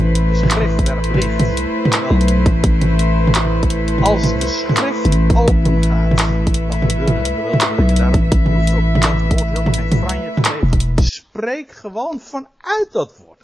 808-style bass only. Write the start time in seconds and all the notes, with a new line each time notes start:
Already playing: A1
1.50 C2
2.10 B1
2.46 A1
2.64 A1
4.34 C2
5.05 G1
5.12 A1
5.48 A1
7.18 C2
7.78 B1
8.14 A1
8.32 A1
10.02 C2
10.63 E1